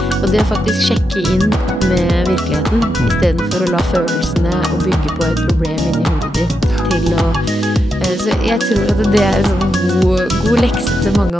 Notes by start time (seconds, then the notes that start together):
Already playing: F#1 F#3 B3 C#4 E4 B4
0.11 F#5, open hi-hat, cabasa, high woodblock
0.27 F#1 F#4, closed hi-hat, muted conga, cabasa
0.40 kick, clap, closed hi-hat, cabasa
0.55 F#5, closed hi-hat, high conga, high woodblock
0.68 F#2 C#5, open hi-hat, cabasa
0.84 F#4, closed hi-hat, cabasa
0.96 F#1, kick, closed hi-hat, cabasa
1.12 C#5, closed hi-hat
1.24 E1 E4, open hi-hat, high conga, cabasa
1.40 D#2 C#5, closed hi-hat, cabasa
1.52 G#3 B3 C#4 E4 B4, kick, clap, closed hi-hat, cabasa
1.68 F#5, closed hi-hat, muted conga, low conga
1.81 E1 B4, open hi-hat, cabasa
1.97 D#4, closed hi-hat, high conga, cabasa
2.09 E2 E3 G#3 B3 C#4 B4, kick, closed hi-hat, cabasa
2.25 E4, closed hi-hat
2.38 E5, open hi-hat, cabasa, high woodblock
2.53 E2 E4, closed hi-hat, muted conga, cabasa
2.66 kick, clap, closed hi-hat, cabasa
2.81 E5, closed hi-hat, high conga, high woodblock
2.95 E1 B4, open hi-hat, cabasa
3.10 E4, closed hi-hat, cabasa
3.23 kick, closed hi-hat, cabasa
3.38 G#2 B4, closed hi-hat
3.51 D#4, open hi-hat, high conga, low conga, cabasa
3.67 B4, muted fingered electric bass stroke, closed hi-hat, cabasa
3.79 E1 E3 G#3 B3 C#4 B4, kick, clap, closed hi-hat, cabasa
3.95 E5, closed hi-hat
4.08 B4, open hi-hat, cabasa
4.23 B1 D#4, closed hi-hat, muted conga, high conga, low conga, cabasa
4.35 D#2 G3 A#3 C#4 D#4 A#4, kick, closed hi-hat, cabasa
4.51 D#4, closed hi-hat
4.64 D#5, clap, open hi-hat, cabasa, high woodblock
4.80 D#2 D#4, closed hi-hat, muted conga, cabasa
4.93 kick, clap, closed hi-hat, cabasa
5.08 D#5, closed hi-hat, high conga, high woodblock
5.21 A#1 A#4, open hi-hat, cabasa
5.36 D#4, closed hi-hat, cabasa
5.49 D#2, kick, closed hi-hat, cabasa
5.65 A#4, closed hi-hat
5.77 C#2 G3 A#3 C#4 D#4 D#5, open hi-hat, high conga, cabasa
5.93 A#2 A#4, closed hi-hat, cabasa
6.06 kick, clap, closed hi-hat, cabasa
6.21 D#5, closed hi-hat, muted conga, low conga
6.34 A#1 A#4, open hi-hat, cabasa
6.50 C#4, closed hi-hat, muted conga, high conga, cabasa
6.62 G#1 G#3 B3 D#4 F#4 B4, kick, closed hi-hat, cabasa
6.78 G#4, closed hi-hat
6.91 G#5, open hi-hat, ride, cabasa, high woodblock
7.06 G#1 G#4, closed hi-hat, muted conga, cabasa
7.19 kick, clap, closed hi-hat, cabasa
7.34 G#5, closed hi-hat, high conga, high woodblock
7.47 G#2 D#5, open hi-hat, ride, cabasa
7.63 G#4, closed hi-hat, cabasa
7.76 kick, closed hi-hat, cabasa
7.91 C#2 D#5, closed hi-hat
8.03 F#4, open hi-hat, ride, high conga, low conga, cabasa
8.19 D#5, muted fingered electric bass stroke, closed hi-hat, cabasa
8.32 G#2 F#3 B3 C#4 E4 B4, kick, clap, closed hi-hat, cabasa
8.48 G#5, closed hi-hat
8.61 C#5, open hi-hat, ride, cabasa
8.76 F#1 E4, closed hi-hat, muted conga, high conga, low conga, cabasa
8.88 F#1 F#3 B3 C#4 E4 B4, kick, closed hi-hat, cabasa
9.04 F#4, closed hi-hat
9.17 F#5, open hi-hat, ride, cabasa, high woodblock
9.32 F#1 F#4, closed hi-hat, muted conga, cabasa
9.45 kick, clap, closed hi-hat, cabasa
9.60 F#5, closed hi-hat, high conga, high woodblock
9.73 F#2 C#5, open hi-hat, ride, cabasa
9.89 F#4, closed hi-hat, cabasa
10.02 F#1, kick, closed hi-hat, cabasa
10.17 C#5, closed hi-hat
10.30 E1 E4, open hi-hat, ride, high conga, cabasa
10.46 D#2 C#5, closed hi-hat, cabasa
10.58 G#3 B3 C#4 E4 B4, kick, clap, closed hi-hat, cabasa
10.73 F#5, closed hi-hat, muted conga, low conga
10.87 E1 B4, open hi-hat, ride, cabasa
11.02 D#4, closed hi-hat, high conga, cabasa
11.14 E2 E3 G#3 B3 C#4 B4, kick, closed hi-hat, cabasa